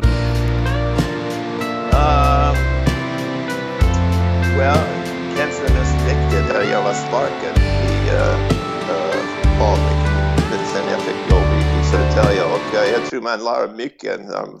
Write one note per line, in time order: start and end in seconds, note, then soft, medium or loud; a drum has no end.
0.01 1.03 A#1 medium
0.01 0.65 A#2 medium
0.01 0.96 D3 medium
0.01 0.66 F3 medium
0.01 0.63 A#3 medium
0.01 0.64 D4 medium
0.01 0.65 F4 medium
0.01 0.67 A#4 medium
0.01 0.66 A#4 medium
0.01 kick loud
0.01 crash loud
0.35 closed hi-hat medium
0.64 0.96 A#3 medium
0.64 0.96 D4 medium
0.64 0.95 F4 medium
0.64 0.94 A#4 medium
0.64 1.60 D5 medium
0.64 closed hi-hat medium
0.96 1.61 A#2 medium
0.96 1.91 D3 medium
0.96 1.61 F3 medium
0.96 1.60 A#3 medium
0.96 1.60 D4 medium
0.96 1.59 F4 medium
0.96 1.57 A#4 medium
0.96 snare loud
0.96 closed hi-hat medium
1.30 closed hi-hat medium
1.59 1.91 A#3 soft
1.59 1.91 D4 soft
1.59 1.92 F4 medium
1.59 1.91 A#4 medium
1.59 2.54 E5 loud
1.59 closed hi-hat medium
1.91 2.92 C2 loud
1.91 2.54 C3 medium
1.91 2.54 E3 medium
1.91 2.53 G3 medium
1.91 2.55 C4 medium
1.91 2.55 E4 medium
1.91 2.57 C5 medium
1.91 kick loud
1.91 closed hi-hat medium
2.24 closed hi-hat medium
2.54 2.86 G3 medium
2.54 2.86 C4 medium
2.54 2.85 E4 medium
2.54 2.86 C5 medium
2.54 2.85 C5 medium
2.54 closed hi-hat medium
2.86 3.50 C3 medium
2.86 3.50 E3 medium
2.86 3.49 G3 medium
2.86 3.51 C4 medium
2.86 3.49 E4 medium
2.86 3.82 C5 medium
2.86 3.48 D5 medium
2.86 snare loud
2.86 closed hi-hat medium
3.18 closed hi-hat medium
3.48 3.80 C4 soft
3.48 3.81 E4 medium
3.48 3.81 B4 medium
3.48 closed hi-hat medium
3.52 3.81 G3 soft
3.79 4.72 F2 medium
3.79 4.80 F2 medium
3.79 4.72 C3 medium
3.79 4.43 F3 medium
3.79 4.42 A3 medium
3.79 4.43 C4 medium
3.79 4.44 F4 medium
3.79 4.44 A4 medium
3.79 4.45 A4 medium
3.79 kick loud
3.79 closed hi-hat loud
4.12 closed hi-hat medium
4.42 4.74 A3 medium
4.42 4.75 C4 medium
4.42 4.74 F4 medium
4.42 4.73 A4 medium
4.42 5.35 C5 medium
4.42 closed hi-hat medium
4.74 5.68 F2 medium
4.74 5.68 C3 medium
4.74 5.38 F3 medium
4.74 5.68 A3 medium
4.74 5.37 C4 medium
4.74 5.36 F4 medium
4.74 5.35 A4 medium
4.74 snare loud
4.74 closed hi-hat loud
5.05 closed hi-hat medium
5.36 5.67 C4 soft
5.36 5.69 F4 soft
5.36 5.68 A4 medium
5.36 6.26 D5 loud
5.36 closed hi-hat medium
5.67 6.43 D2 loud
5.67 6.31 D3 medium
5.67 6.28 A3 medium
5.67 6.30 C4 medium
5.67 6.30 F#4 medium
5.67 6.31 A4 medium
5.67 kick loud
5.67 closed hi-hat loud
5.99 closed hi-hat medium
6.29 6.61 A3 medium
6.29 6.62 C4 medium
6.29 6.61 F#4 medium
6.29 6.60 A4 medium
6.29 6.60 E5 loud
6.29 closed hi-hat medium
6.61 7.25 D3 medium
6.61 7.25 A3 medium
6.61 7.25 C4 medium
6.61 7.24 F#4 medium
6.61 7.22 A4 medium
6.61 7.28 F#5 loud
7.24 7.55 C4 soft
7.24 7.56 F#4 medium
7.24 7.55 A4 medium
7.55 8.55 G1 loud
7.55 7.87 G3 medium
7.55 7.89 A3 loud
7.55 7.87 D4 medium
7.55 7.87 G4 medium
7.55 7.85 A4 medium
7.55 8.49 D5 medium
7.55 kick loud
7.55 crash loud
7.86 8.18 A3 medium
7.86 8.17 D4 soft
7.86 8.18 G4 soft
7.86 8.18 A4 medium
7.86 ride medium
8.17 8.49 G3 medium
8.17 8.51 A3 medium
8.17 8.49 D4 medium
8.17 8.49 G4 medium
8.17 8.48 A4 medium
8.17 ride medium
8.49 8.79 G3 medium
8.49 8.80 A3 medium
8.49 8.80 D4 medium
8.49 8.81 G4 medium
8.49 8.80 A4 medium
8.49 9.12 E5 loud
8.49 snare loud
8.49 ride loud
8.80 9.12 G3 medium
8.80 9.13 A3 medium
8.80 9.12 D4 medium
8.80 9.12 G4 medium
8.80 9.11 A4 medium
8.80 ride medium
9.12 9.43 A3 medium
9.12 9.43 D4 soft
9.12 9.43 G4 medium
9.12 9.43 A4 medium
9.12 9.70 D5 medium
9.12 ride medium
9.43 10.42 D2 medium
9.43 9.74 G3 medium
9.43 9.75 A3 loud
9.43 9.75 D4 medium
9.43 9.74 G4 medium
9.43 9.73 A4 medium
9.43 kick loud
9.43 ride loud
9.74 10.05 A3 medium
9.74 10.04 D4 soft
9.74 10.05 G4 soft
9.74 10.05 A4 medium
9.74 ride medium
10.04 10.36 G3 medium
10.04 10.38 A3 medium
10.04 10.37 D4 medium
10.04 10.36 G4 medium
10.04 10.35 A4 medium
10.04 10.37 B4 medium
10.04 ride medium
10.37 10.66 G3 medium
10.37 10.67 A3 medium
10.37 10.67 D4 medium
10.37 10.68 G4 medium
10.37 10.68 A4 medium
10.37 11.03 A4 medium
10.37 snare loud
10.37 ride loud
10.67 10.99 G3 medium
10.67 11.01 A3 medium
10.67 10.99 D4 medium
10.67 10.99 G4 medium
10.67 10.97 A4 medium
10.67 ride medium
10.99 11.30 A3 medium
10.99 11.28 D4 soft
10.99 11.30 G4 medium
10.99 11.29 A4 medium
10.99 ride medium
11.28 12.29 D2 loud
11.28 11.60 D3 medium
11.28 11.90 F#3 loud
11.28 11.61 A3 medium
11.28 11.61 D4 medium
11.28 11.61 F#4 medium
11.28 11.60 A4 medium
11.28 11.94 D5 medium
11.28 kick loud
11.28 ride loud
11.61 11.91 A3 medium
11.61 11.92 D4 soft
11.61 11.93 F#4 soft
11.61 11.92 A4 medium
11.61 ride medium
11.91 12.53 F#3 medium
11.91 12.23 A3 medium
11.91 12.23 D4 medium
11.91 12.22 F#4 medium
11.91 12.25 C5 medium
11.91 ride medium
11.95 12.21 A4 medium
12.23 12.55 D3 medium
12.23 12.53 A3 medium
12.23 12.54 D4 medium
12.23 12.55 F#4 medium
12.23 12.54 A4 medium
12.23 12.84 D5 loud
12.23 snare loud
12.23 ride loud
12.54 13.10 F#3 medium
12.54 12.85 A3 medium
12.54 12.86 D4 medium
12.54 12.87 F#4 medium
12.54 12.84 A4 medium
12.54 ride medium
12.85 13.10 A3 medium
12.85 13.10 F#4 soft
12.85 13.10 A4 medium
12.85 13.10 D5 medium
12.85 ride medium
12.89 13.10 D4 soft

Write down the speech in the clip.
Då? Um, well, kanske det mest viktiga är att jag var sparkad i uh, uh, Alvik sen jag fick jobb i, i Södertälje och uh, jag tror man lär mycket um,